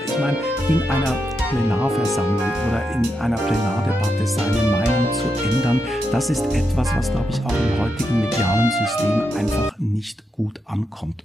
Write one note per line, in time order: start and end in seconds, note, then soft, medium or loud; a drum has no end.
0.00 0.53 A#1 medium
0.07 0.37 A3 soft
0.07 0.42 A#3 soft
0.07 0.38 C4 soft
0.07 0.42 D4 soft
0.07 0.38 D4 soft
0.07 0.38 F4 medium
0.07 0.43 A4 medium
0.07 0.41 A#4 medium
0.07 0.43 C5 medium
0.07 closed hi-hat soft
0.42 0.57 C5 medium
0.57 1.52 F1 medium
0.57 0.92 A#3 soft
0.57 0.92 D4 soft
0.57 0.92 A4 soft
0.57 1.07 A4 medium
0.57 0.93 C5 soft
0.57 kick soft
0.57 open hi-hat soft
0.90 1.01 A#4 medium
0.90 1.01 C5 medium
0.90 1.01 D5 medium
0.90 1.01 A5 medium
1.06 1.41 A#3 medium
1.06 1.42 D4 medium
1.06 1.40 G4 medium
1.06 1.42 A4 medium
1.06 1.42 C5 medium
1.06 closed hi-hat soft
1.39 2.85 G#4 medium
1.39 1.51 A#4 medium
1.39 1.51 C5 medium
1.39 1.51 F#5 medium
1.39 1.51 A#5 medium
1.39 kick medium
1.39 ride medium
1.56 2.51 G#1 medium
1.56 1.91 G#3 soft
1.56 1.91 C4 soft
1.56 1.92 F#4 soft
1.56 1.92 A#4 soft
1.89 2.04 A#3 medium
1.89 2.04 C4 medium
1.89 2.04 D#4 medium
1.89 2.04 F#4 medium
2.05 2.40 G#3 medium
2.05 2.41 C4 medium
2.05 2.41 F#4 medium
2.05 2.41 A#4 medium
2.05 closed hi-hat soft
2.38 3.01 A#4 medium
2.38 3.01 C5 medium
2.38 3.01 F#5 medium
2.38 3.01 G#5 medium
2.38 open hi-hat soft
2.55 3.50 D#2 medium
2.55 2.90 G#3 soft
2.55 2.90 C4 soft
2.55 2.91 F#4 medium
2.55 2.91 A#4 medium
2.55 kick soft
2.55 open hi-hat soft
3.04 3.39 G#3 medium
3.04 3.40 C4 medium
3.04 3.40 F#4 medium
3.04 3.40 A#4 medium
3.04 closed hi-hat soft
3.37 3.53 A#3 medium
3.37 3.53 D4 medium
3.37 3.53 F4 medium
3.37 3.53 G4 medium
3.37 4.00 A#4 medium
3.37 4.00 D5 medium
3.37 4.00 F5 medium
3.37 4.00 G5 medium
3.37 open hi-hat soft
3.54 4.49 G2 medium
3.54 3.89 G3 soft
3.54 3.90 D4 soft
3.54 3.90 F4 medium
3.54 3.91 A#4 medium
3.54 kick soft
3.54 open hi-hat soft
3.88 4.34 C5 medium
4.03 4.38 G3 soft
4.03 4.39 D4 medium
4.03 4.39 F4 medium
4.03 4.39 A#4 medium
4.03 closed hi-hat soft
4.37 4.51 A#3 soft
4.37 4.52 D4 soft
4.37 4.52 F4 soft
4.37 4.52 A4 medium
4.37 4.52 A#4 medium
4.37 snare soft
4.53 4.99 D2 medium
4.53 4.88 G3 soft
4.53 4.88 D4 soft
4.53 4.89 F4 soft
4.53 4.89 A#4 soft
4.53 4.85 D5 medium
4.53 kick soft
4.53 open hi-hat soft
4.86 4.97 A#4 medium
4.86 5.33 C5 medium
4.86 4.97 D5 medium
4.86 4.97 F5 medium
4.86 4.97 G5 medium
4.86 kick medium
4.86 ride medium
5.02 5.48 B1 medium
5.02 5.37 G3 medium
5.02 5.52 A#3 soft
5.02 5.52 D4 soft
5.02 5.38 D4 medium
5.02 5.53 F4 soft
5.02 5.38 F4 medium
5.02 5.38 A#4 medium
5.02 5.53 C5 medium
5.18 snare soft
5.35 5.86 A#4 medium
5.35 snare soft
5.35 open hi-hat soft
5.51 6.30 A#1 medium
5.51 5.87 A#2 soft
5.51 5.87 G#3 soft
5.51 5.88 C4 soft
5.51 5.88 D4 soft
5.51 kick soft
5.51 open hi-hat soft
5.87 6.32 G#4 medium
6.01 6.36 A#2 soft
6.01 6.37 G#3 medium
6.01 6.37 C4 medium
6.01 6.37 D4 medium
6.01 closed hi-hat soft
6.34 6.49 G#1 medium
6.34 6.50 C4 medium
6.34 6.50 D4 medium
6.34 6.50 F4 soft
6.34 6.51 G#4 medium
6.34 open hi-hat soft
6.50 7.30 F1 medium
6.50 6.86 A#2 soft
6.50 6.87 G#3 soft
6.50 6.87 C4 soft
6.50 kick soft
6.50 open hi-hat soft
6.55 6.88 D4 soft
6.84 6.95 A#4 medium
6.84 6.95 C5 medium
6.84 6.95 D5 medium
6.84 6.95 G#5 medium
7.02 7.36 A#2 medium
7.02 7.36 G#3 medium
7.02 7.36 C4 medium
7.02 7.37 D4 medium
7.17 mid tom medium
7.33 mid tom medium
7.49 7.96 D#2 medium
7.49 7.85 D#3 soft
7.49 7.86 G3 soft
7.49 7.80 A#3 medium
7.49 7.80 D4 medium
7.49 7.86 D4 soft
7.49 7.80 F4 medium
7.49 7.80 G4 medium
7.49 7.97 A#4 medium
7.49 kick medium
7.49 crash medium
7.54 7.86 F4 soft
7.99 8.45 D2 medium
7.99 8.34 D#3 soft
7.99 8.35 G3 medium
7.99 8.35 D4 soft
7.99 8.35 F4 medium
7.99 8.32 D5 medium
7.99 closed hi-hat soft
8.32 snare medium
8.32 ride medium
8.36 8.84 F5 loud
8.49 9.44 A#1 medium
8.49 8.84 D#3 soft
8.49 8.84 G3 soft
8.49 8.85 D4 soft
8.49 8.85 F4 soft
8.82 8.93 D5 medium
8.82 8.93 D#5 medium
8.82 9.33 D#5 medium
8.82 8.93 F5 medium
8.82 8.93 G5 medium
8.98 9.33 D#3 medium
8.98 9.33 G3 medium
8.98 9.34 D4 medium
8.98 9.34 F4 medium
8.98 closed hi-hat medium
9.31 9.69 A#3 soft
9.31 9.69 D4 soft
9.31 9.69 D#4 soft
9.31 9.69 G4 medium
9.31 open hi-hat soft
9.48 9.69 C2 medium
9.48 9.69 C3 soft
9.48 9.69 A#3 soft
9.48 9.69 D#4 soft
9.48 9.69 G4 soft
9.48 9.69 D#5 medium
9.48 kick soft
9.48 open hi-hat soft